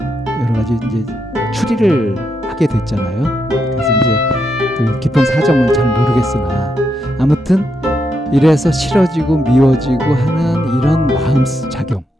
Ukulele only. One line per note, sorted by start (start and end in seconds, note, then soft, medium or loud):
0.00 0.53 D4 medium
0.00 1.06 F4 medium
0.00 1.35 C5 medium
0.26 1.35 A4 medium
0.54 0.80 D4 medium
0.81 1.41 D4 medium
1.08 1.40 F4 medium
1.35 2.42 A4 medium
1.35 3.50 B4 medium
1.62 1.89 C4 medium
1.89 2.70 C4 medium
2.16 3.25 E4 medium
2.43 3.51 A4 medium
2.70 2.97 C4 medium
2.97 3.24 C4 medium
3.25 3.57 E4 medium
3.50 4.58 G4 medium
3.50 5.68 C5 medium
3.78 4.05 C4 medium
4.05 4.32 C4 medium
4.32 4.86 E4 medium
4.60 5.40 G4 medium
4.87 5.14 C4 medium
5.14 5.95 C4 medium
5.41 5.66 G#4 medium
5.68 6.49 G#4 medium
5.68 7.84 C5 medium
5.95 6.22 C4 medium
6.23 7.03 C4 medium
6.50 6.76 F4 medium
6.77 7.83 G#4 medium
7.03 7.29 C4 medium
7.30 7.56 C4 medium
7.56 8.11 F4 medium
7.83 8.64 A4 medium
7.83 10.00 C5 soft
8.12 8.37 D4 medium
8.38 9.18 D4 medium
8.65 9.72 F4 medium
8.91 9.98 A4 medium
9.19 9.44 D4 medium
9.46 10.06 D4 medium
9.73 10.06 F4 medium
10.00 11.08 A4 medium
10.00 11.08 B4 medium
10.27 10.54 C4 medium
10.55 11.35 C4 medium
10.82 11.93 E4 medium
11.09 11.93 G4 medium
11.35 11.62 C4 medium
11.63 11.90 C4 medium